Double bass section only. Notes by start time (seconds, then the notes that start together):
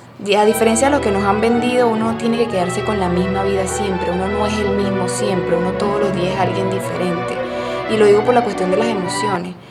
0.43 E1
1.52 F#1
2.06 D#2
2.60 E1
4.78 B1
5.32 D2
5.86 C#2
6.39 A#1
6.93 B1
9.08 B1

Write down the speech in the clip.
A diferencia de lo que nos han vendido, uno no tiene que quedarse con la misma vida siempre, uno no es el mismo siempre, uno todos los días es alguien diferente. Y lo digo por la cuestión de las emociones.